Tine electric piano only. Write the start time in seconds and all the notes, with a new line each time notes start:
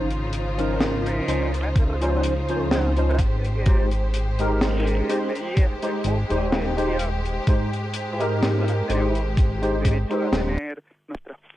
0.58 F3 C#4 D#4 A#4
1.28 F3 C#4 D#4 C5
2.01 F3 C#4 D#4 C5
2.49 F3 C#4 D#4 C5
2.97 F3 C#4 D#4 C5
3.66 G#3 D#4 G4 C5
4.39 G#3 D#4 G4 A#4
5.09 G#3 D#4 G4 C5
5.82 G#3 D#4 G4 C5
6.30 G#3 D#4 G4 C5
6.77 G#3 D#4 G4 C5
7.47 G#3 D#4 G4 C5
8.20 G#3 D#4 G4 A#4
8.89 G#3 D#4 G4 C5
9.62 G#3 D#4 G4 C5
10.10 G#3 D#4 G4 C5